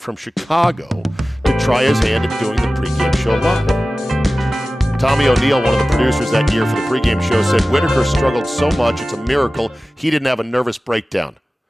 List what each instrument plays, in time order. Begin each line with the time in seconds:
0.37 snare
0.64 high tom
0.91 mid tom
1.05 mid tom
1.19 floor tom
1.44 fingered electric bass A1, tonewheel organ B2 C3 G4, grand piano A3 G4 B4 C5, clean electric guitar C4 G4 B4, kick, closed hi-hat
1.75 muted clean electric guitar stroke, open hi-hat
1.88 fingered electric bass A2, clean electric guitar C4 G4 C5, closed hi-hat
2.02 fingered electric bass E2, muted clean electric guitar stroke, kick, snare, clap, closed hi-hat
2.16 clean electric guitar C4 G4 B4
2.30 clean electric guitar C4 G4 B4, open hi-hat
2.44 muted clean electric guitar stroke, closed hi-hat
2.57 fingered electric bass C2, clean electric guitar C4 G4 B4, kick, closed hi-hat
2.72 muted clean electric guitar stroke
2.85 fingered electric bass D2, muted clean electric guitar stroke, open hi-hat
3.00 clean electric guitar C4 G4 B4, horn section E4 G4 B4, closed hi-hat
3.13 fingered electric bass C2, muted clean electric guitar stroke, kick, snare, clap, closed hi-hat
3.28 horn section E4 G4 B4, muted clean electric guitar stroke
3.41 fingered electric bass G#1, horn section E4 G4 B4, open hi-hat
3.56 muted clean electric guitar stroke, closed hi-hat
3.67 fingered electric bass A1, grand piano A3 G4 B4 D5, clean electric guitar C4 G4 B4, kick, closed hi-hat
3.96 muted clean electric guitar stroke, open hi-hat
4.10 fingered electric bass D2, clean electric guitar C4 G4 C5, closed hi-hat
4.24 fingered electric bass C2, muted clean electric guitar stroke, kick, snare, clap, closed hi-hat
4.38 clean electric guitar C4 G4 B4, snare
4.52 clean electric guitar C4 G4 B4, open hi-hat
4.66 muted clean electric guitar stroke, closed hi-hat
4.81 fingered electric bass A1, kick, closed hi-hat
4.94 muted clean electric guitar stroke
5.08 fingered electric bass A1, clean electric guitar C4 G4 B4, open hi-hat
5.21 horn section E4 G4 B4, muted clean electric guitar stroke, closed hi-hat
5.35 fingered electric bass A2, clean electric guitar C4 G4 B4, kick, snare, clap, closed hi-hat
5.50 horn section E4 G4 B4, muted clean electric guitar stroke
5.64 fingered electric bass C2, horn section E4 G4 C5, muted clean electric guitar stroke, open hi-hat
5.79 fingered electric bass C#2, clean electric guitar C4 G4 B4, closed hi-hat
5.90 fingered electric bass D2, grand piano D3 D4 F4 B4, tonewheel organ D3 C4 F4, clean electric guitar E4 G#4 B4, kick, closed hi-hat
5.99 clean electric guitar F4 A4, grand piano C5
6.04 clean electric guitar C5
6.20 muted clean electric guitar stroke, open hi-hat
6.34 fingered electric bass D3, clean electric guitar F4 A4 D5, closed hi-hat
6.47 fingered electric bass A2, muted clean electric guitar stroke, kick, snare, clap, closed hi-hat
6.61 clean electric guitar F4 A4 C5
6.75 clean electric guitar F4 A4 C5, open hi-hat
6.89 muted clean electric guitar stroke, closed hi-hat
7.04 fingered electric bass F2, kick, closed hi-hat
7.18 muted clean electric guitar stroke
7.31 fingered electric bass G2, clean electric guitar F4 A4 C5, open hi-hat
7.46 horn section F4 A4 C5, muted clean electric guitar stroke, closed hi-hat
7.59 fingered electric bass F2, muted clean electric guitar stroke, kick, snare, clap, closed hi-hat
7.73 horn section F4 A4 C5, muted clean electric guitar stroke
7.87 fingered electric bass C#2, horn section F4 A4 C5, open hi-hat
8.02 muted clean electric guitar stroke, closed hi-hat
8.13 fingered electric bass D2, grand piano D3 D4 F4 C5, clean electric guitar F4 A4, kick, closed hi-hat
8.18 clean electric guitar C5
8.44 muted clean electric guitar stroke, open hi-hat
8.57 fingered electric bass F2, clean electric guitar F4 A4 D5, closed hi-hat
8.71 fingered electric bass E2, muted clean electric guitar stroke, kick, snare, clap, closed hi-hat
8.85 clean electric guitar F4 A4 C5, snare
8.99 clean electric guitar F4 A4 C5, open hi-hat
9.13 muted clean electric guitar stroke, closed hi-hat
9.27 fingered electric bass D2, kick, snare
9.41 muted clean electric guitar stroke
9.55 fingered electric bass D2, clean electric guitar F4 A4 C5, snare
9.68 horn section F4 A4 C5, muted clean electric guitar stroke
9.83 fingered electric bass D3, muted clean electric guitar stroke, kick, snare
9.96 horn section F4 A4 C5, muted clean electric guitar stroke, snare
10.10 fingered electric bass F2, horn section F4 A4 C5, snare
10.23 fingered electric bass C#2, muted clean electric guitar stroke, snare